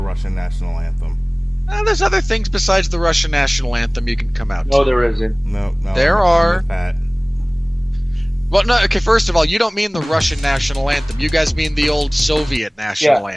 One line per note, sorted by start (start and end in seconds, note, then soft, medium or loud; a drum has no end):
0.00 4.40 F1 medium
4.42 9.48 F1 medium
9.94 high tom soft
10.02 snare medium
10.12 mid tom medium
10.20 11.10 F1 loud
10.20 kick loud
10.20 closed hi-hat medium
10.20 crash loud
10.30 mid tom medium
10.38 closed hi-hat medium
10.43 closed hi-hat medium
10.57 closed hi-hat medium
10.57 mid tom medium
10.75 closed hi-hat medium
10.93 snare loud
10.93 closed hi-hat medium
10.93 mid tom medium
11.11 11.64 F1 loud
11.11 closed hi-hat medium
11.20 mid tom medium
11.29 closed hi-hat medium
11.47 kick loud
11.47 closed hi-hat soft
11.57 mid tom medium
11.65 12.57 F1 loud
11.65 closed hi-hat medium
11.83 snare medium
11.83 closed hi-hat medium
11.83 mid tom medium
11.88 closed hi-hat medium
12.01 closed hi-hat medium
12.19 closed hi-hat medium
12.19 mid tom medium
12.37 snare loud
12.37 closed hi-hat medium
12.47 mid tom medium